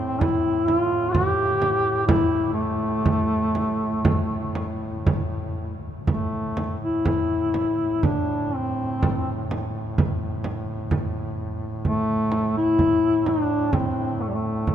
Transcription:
Already playing: A2 C4
0.21 E4, frame drum
0.67 F4, frame drum
1.12 G4, frame drum
1.62 frame drum
2.06 E4, frame drum
2.53 A3
3.06 frame drum
3.55 frame drum
4.05 frame drum
4.55 frame drum
5.07 frame drum
6.07 A2 A3, frame drum
6.57 frame drum
6.84 E4
7.05 frame drum
7.54 frame drum
8.03 D4, frame drum
8.54 C4
9.03 frame drum
9.51 frame drum
9.98 frame drum
10.44 frame drum
10.91 frame drum
11.85 A3, frame drum
12.32 frame drum
12.57 E4
12.79 frame drum
13.26 D4, frame drum
13.73 C4, frame drum
14.21 A3
14.28 G3
14.35 A3
14.67 frame drum

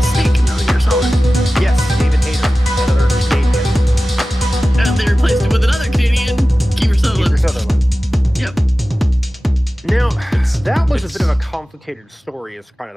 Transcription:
0.03 B1 B4, mid tom, open hi-hat, ride
0.15 B1 G4, closed hi-hat, mid tom, tambourine
0.25 B3, kick, closed hi-hat, ride, tambourine
0.36 B1, open hi-hat, tambourine
0.47 B1, open hi-hat, ride
0.58 B1, closed hi-hat, tambourine
0.69 kick, clap, closed hi-hat, ride, tambourine
0.80 B1, closed hi-hat, tambourine
0.91 B1 B4, open hi-hat, ride
1.02 B1 B3, closed hi-hat, tambourine
1.13 B3, kick, closed hi-hat, ride, tambourine
1.24 B1 B3, closed hi-hat, mid tom, tambourine
1.35 B1 B3, mid tom, open hi-hat, ride
1.46 B1, closed hi-hat, tambourine
1.56 kick, clap, closed hi-hat, tambourine
1.68 B1 B3, closed hi-hat, tambourine
1.78 B1 B4, mid tom, open hi-hat, ride
1.90 B1 G4, closed hi-hat, mid tom, tambourine
2.00 B3, kick, closed hi-hat, ride, tambourine
2.12 B1, closed hi-hat, tambourine
2.22 B1, open hi-hat, ride
2.33 B1, closed hi-hat, tambourine
2.44 kick, clap, closed hi-hat, ride, tambourine
2.55 B1, closed hi-hat, tambourine
2.66 B1 B4, open hi-hat, ride
2.77 B1 B3, closed hi-hat, tambourine
2.88 B3, kick, closed hi-hat, ride, tambourine
2.99 B1 B3, closed hi-hat, mid tom, tambourine
3.10 B1 B3, mid tom, open hi-hat, ride
3.21 B1, closed hi-hat, tambourine
3.32 kick, clap, closed hi-hat, ride
3.43 B1 B3, closed hi-hat, tambourine
3.54 B1 B4, mid tom, open hi-hat, ride
3.65 B1 G4, closed hi-hat, mid tom, tambourine
3.75 B3, kick, closed hi-hat, ride, tambourine
3.87 B1, mid tom, open hi-hat, tambourine
3.97 B1, open hi-hat, ride
4.09 B1, closed hi-hat, tambourine
4.19 clap, closed hi-hat, ride, tambourine
4.31 B1, closed hi-hat, tambourine
4.41 B1 B4, open hi-hat, ride
4.53 B1 B3, closed hi-hat, tambourine
4.63 B3, kick, closed hi-hat
4.74 B1 B3, closed hi-hat, mid tom
4.85 B1 B3, mid tom, open hi-hat
4.96 B1, closed hi-hat
5.07 kick, closed hi-hat
5.18 B1 B3, closed hi-hat
5.29 B1 B4, mid tom, open hi-hat
5.40 B1 G4, closed hi-hat, mid tom
5.51 B3, kick, closed hi-hat
5.62 B1, closed hi-hat
5.73 B1, open hi-hat
5.84 B1, closed hi-hat
5.94 kick, closed hi-hat
6.06 B1, closed hi-hat
6.16 B1 B4, open hi-hat
6.28 B1 B3, closed hi-hat
6.38 kick, closed hi-hat
6.50 B1, closed hi-hat, mid tom
6.60 B1, mid tom, open hi-hat
6.71 B1, closed hi-hat
6.82 kick, closed hi-hat
6.93 B1, closed hi-hat
7.04 B1, mid tom, open hi-hat
7.15 B1, closed hi-hat, mid tom
7.26 kick, closed hi-hat
7.37 B1, mid tom, open hi-hat
7.48 B1, open hi-hat
7.59 B1, closed hi-hat
7.70 kick, closed hi-hat
7.81 B1, closed hi-hat
7.92 B1, open hi-hat
8.03 B1, closed hi-hat
8.13 kick, closed hi-hat
8.25 closed hi-hat, mid tom
8.35 mid tom, open hi-hat
8.47 closed hi-hat
8.57 kick, closed hi-hat
8.69 closed hi-hat
8.79 mid tom, open hi-hat
8.91 closed hi-hat, mid tom
9.01 kick, closed hi-hat
9.12 closed hi-hat
9.23 open hi-hat
9.34 closed hi-hat
9.45 kick, closed hi-hat
9.56 closed hi-hat
9.67 open hi-hat
9.78 closed hi-hat
9.89 kick, closed hi-hat
10.00 closed hi-hat, mid tom
10.11 mid tom, open hi-hat
10.22 closed hi-hat
10.32 kick, closed hi-hat
10.44 closed hi-hat
10.54 mid tom, open hi-hat
10.66 closed hi-hat, mid tom
10.76 kick, closed hi-hat
10.88 mid tom, open hi-hat
10.98 open hi-hat
11.09 closed hi-hat
11.20 kick, closed hi-hat
11.31 closed hi-hat
11.42 open hi-hat
11.53 closed hi-hat

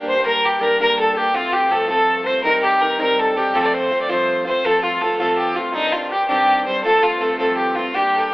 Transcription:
Already playing: G2 G4
0.00 A#3 D4
0.06 C5
0.15 A#3 D4 G4
0.24 G2 G3 A#3 D4 G4 A#4
0.43 G4
0.59 G3 A#3 D4 G4 A#4
0.78 G3 A#3 D4 G4 A#4
0.99 A4
1.15 A#3 D4 G4
1.33 F3 A3 C4 F4
1.53 G4
1.69 F3 A3 C4 F4 A4
1.88 F3 A3 C4 F4 A4
2.24 A3 C4 F4 C5
2.43 D#3 G3 C4 D#4 A#4
2.63 G4
2.79 D#3 G3 C4 D#4 A#4
2.98 D#3 G3 C4 D#4 A#4
3.19 A4
3.35 G3 C4 D#4 G4
3.54 F3 A3 C4 F4 A4
3.66 D5
3.73 C5
3.91 F3 A3 C4 F4
4.02 D5
4.09 F3 A3 C4 F4 C5
4.45 A3 C4 F4 C5
4.64 G2 F3 A3 C4 F4 A4
4.82 F4
5.01 F3 A3 C4 F4 A4
5.20 F3 A3 C4 F4 A4
5.38 G4
5.55 A3 C4 F4
5.74 D#3 G3 C4 D4 D#4
5.92 F4
6.10 D#3 G3 C4 D4 G4
6.28 D#3 G3 C4 D4 G4
6.65 G3 C4 D4 C5
6.84 F3 A3 C4 F4 A4
7.03 F4
7.19 F3 A3 C4 F4 A4
7.39 F3 A3 C4 F4 A4
7.57 G4
7.75 A3 C4 F4
7.94 G3 A#3 D4 G4
8.15 G4 A4
8.30 G3

